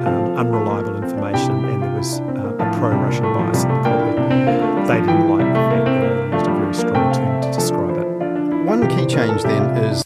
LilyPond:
<<
  \new Staff \with { instrumentName = "Grand piano" } { \time 4/4 \key f \major \tempo 4 = 96 << { f''2 g''4. r8 | a''2 g''4 f''4 | g''8 e''4. f''4 g''16 f''16 e''16 d''16 | a'8 c''8 d''2 e''4 | } \\ { a'2 g'4. r8 | f'2 d'4 f'4 | e'2 d'4 c'4 | d'8 e'8 f'16 d'16 e'16 f'16 g'16 c''16 bes'16 a'16 g'16 f'16 e'16 d'16 | } >> }
  \new Staff \with { instrumentName = "Grand piano" } { \clef bass \time 4/4 \key f \major << { c'8 bes16 a16 bes8 c'16 d'16 e'8 g'16 f'16 e'16 d'16 c'16 bes16 | f8 g8 a16 f16 g16 a16 bes16 e'16 d'16 c'16 bes16 a16 g16 f16 | r8 g16 a16 bes16 c'16 bes8 a16 g16 f16 bes16 a4 | r2 e4 g4 | } \\ { f2 c4. r8 | a,16 d16 c16 bes,16 a,8 c8 bes,8 c8 d4 | e8 c4. f4 c4 | f8 e8 d4 c8 bes,8 c4 | } >> }
>>